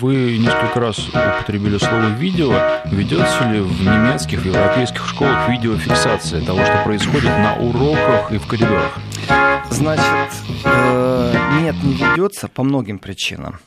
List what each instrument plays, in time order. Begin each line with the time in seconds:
0.13 high conga, long guiro
0.46 accordion A#3 D#4 F#4, high conga, short guiro
0.64 short guiro
0.81 high conga, long guiro
0.98 high conga
1.14 accordion A#3 D#4 F#4, high conga, short guiro
1.32 short guiro
1.49 high conga, long guiro
1.65 high conga
1.82 accordion A#3 D#4 F#4, high conga, short guiro
2.00 short guiro
2.17 high conga, long guiro
2.34 high conga
2.49 accordion A#3 D#4 F#4, high conga, short guiro
2.68 short guiro
2.84 fretless electric bass D#2, high conga, long guiro
3.02 fretless electric bass A#1, high conga
3.18 accordion A#3 D#4 F#4, high conga, short guiro
3.35 short guiro
3.52 fretless electric bass A#1, high conga, long guiro
3.69 high conga
3.86 fretless electric bass D#2, accordion A#3 D#4 F#4, high conga, short guiro
4.04 short guiro
4.20 fretless electric bass D#2, high conga, long guiro
4.37 fretless electric bass A#1, high conga
4.53 accordion A#3 D#4 F#4, high conga, short guiro
4.71 short guiro
4.88 fretless electric bass A#1, high conga, long guiro
5.21 fretless electric bass D#2, accordion A#3 D#4 F#4, high conga, short guiro
5.39 short guiro
5.56 fretless electric bass G#1, high conga, long guiro
5.73 fretless electric bass D#2, high conga
5.89 accordion B3 D#4 G#4, high conga, short guiro
6.07 short guiro
6.24 fretless electric bass D#2, high conga, long guiro
6.41 high conga
6.57 fretless electric bass G#1, accordion B3 D#4 G#4, high conga, short guiro
6.74 short guiro
6.92 fretless electric bass G#1, high conga, long guiro
7.09 fretless electric bass D#2, high conga
7.25 accordion B3 D#4 G#4, high conga, short guiro
7.43 short guiro
7.60 fretless electric bass D#2, high conga, long guiro
7.77 high conga
7.93 fretless electric bass G#1, accordion B3 D#4 G#4, high conga, short guiro
8.10 short guiro
8.28 fretless electric bass C#2, high conga, long guiro
8.45 fretless electric bass G#1
8.61 accordion C#4 F4 G#4, high conga, short guiro
8.78 short guiro
8.95 fretless electric bass G#1, high conga, long guiro
9.29 fretless electric bass C#2, accordion C#4 F4 G#4, high conga, short guiro
9.47 short guiro
9.64 fretless electric bass C#2, high conga, long guiro
9.81 fretless electric bass G#1, high conga
9.97 accordion C#4 F4 G#4, high conga, short guiro
10.15 short guiro
10.32 fretless electric bass G#1, high conga, long guiro
10.49 high conga
10.65 fretless electric bass B1, accordion C#4 F4 G#4, high conga, short guiro
10.83 short guiro
10.99 fretless electric bass A#1, high conga, long guiro
11.17 fretless electric bass F2, high conga
11.33 accordion D4 F4 A#4, high conga, short guiro
11.51 short guiro
11.68 fretless electric bass F2, high conga, long guiro
11.85 high conga
12.01 fretless electric bass A#1, accordion D4 F4 A#4, high conga, short guiro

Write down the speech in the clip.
Вы несколько раз употребили слово «видео». Ведется ли в немецких, в европейских школах видеофиксация того, что происходит на уроках и в коридорах? Значит, Э, нет, не ведется по многим причинам.